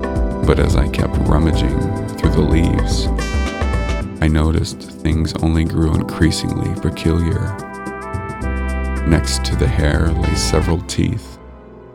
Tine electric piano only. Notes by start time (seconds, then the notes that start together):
Already playing: G3 B3 C4 E4 B4
0.03 G3 B3 C4 E4 B4
0.99 G4 E5
1.26 C5 A5
1.41 B4 G5
1.53 A3 C4 D4 G4 B4
2.23 A3 B3 D4 G4 B4
2.30 C4
3.46 G4 E5
3.74 D5
3.89 G4 E5
3.99 G3 B3 C4 E4
5.92 G3 B3 D4 E4 B4
8.40 G3 B3 C4 E4 B4
10.32 G3 B3 C4 D4 A4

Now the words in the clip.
but as I kept rummaging through the leaves, I noticed things only grew increasingly peculiar. Next to the hair lay several teeth.